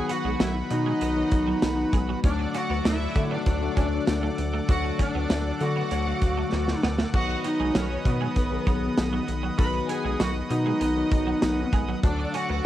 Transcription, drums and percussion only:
0.10 closed hi-hat medium
0.40 snare loud
0.40 closed hi-hat loud
0.40 tambourine medium
0.71 closed hi-hat medium
1.01 closed hi-hat medium
1.32 kick medium
1.32 closed hi-hat medium
1.62 snare loud
1.62 closed hi-hat loud
1.62 tambourine medium
1.93 kick loud
1.93 closed hi-hat medium
2.24 kick loud
2.24 closed hi-hat medium
2.54 closed hi-hat medium
2.85 snare loud
2.85 closed hi-hat loud
2.85 tambourine medium
3.16 kick loud
3.16 closed hi-hat medium
3.46 kick medium
3.46 closed hi-hat medium
3.77 kick medium
3.77 closed hi-hat medium
4.07 snare loud
4.07 closed hi-hat loud
4.07 tambourine medium
4.38 closed hi-hat medium
4.69 kick loud
4.69 closed hi-hat medium
4.99 kick medium
4.99 closed hi-hat medium
5.30 snare loud
5.30 closed hi-hat loud
5.30 tambourine medium
5.61 closed hi-hat medium
5.91 closed hi-hat medium
6.22 kick medium
6.22 closed hi-hat medium
6.52 snare medium
6.68 snare medium
6.83 snare loud
6.98 snare loud
7.14 kick loud
7.14 crash medium
7.44 closed hi-hat medium
7.75 snare loud
7.75 closed hi-hat loud
7.75 tambourine medium
8.05 kick loud
8.05 closed hi-hat medium
8.36 kick medium
8.36 closed hi-hat medium
8.67 kick medium
8.67 closed hi-hat medium
8.97 snare loud
8.97 closed hi-hat loud
8.97 tambourine medium
9.28 closed hi-hat medium
9.59 kick loud
9.59 closed hi-hat medium
9.89 closed hi-hat medium
10.20 snare loud
10.20 closed hi-hat loud
10.20 tambourine medium
10.50 closed hi-hat medium
10.81 closed hi-hat medium
11.12 kick medium
11.12 closed hi-hat medium
11.42 snare loud
11.42 closed hi-hat loud
11.42 tambourine medium
11.73 kick loud
11.73 closed hi-hat medium
12.03 kick loud
12.03 closed hi-hat medium
12.34 closed hi-hat medium

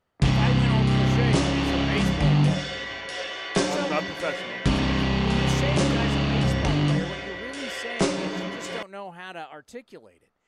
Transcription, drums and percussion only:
0.22 kick loud
0.22 crash medium
0.87 crash medium
1.33 snare loud
1.33 crash medium
1.97 snare soft
1.97 crash medium
2.21 kick loud
2.44 crash medium
3.09 crash medium
3.55 snare loud
3.55 crash medium
4.20 crash medium
4.65 kick loud
4.65 crash medium
5.30 crash medium
5.76 snare loud
5.76 crash medium
6.41 crash medium
6.65 kick loud
6.88 crash medium
7.53 crash medium
7.99 snare loud
7.99 crash medium
8.64 crash medium

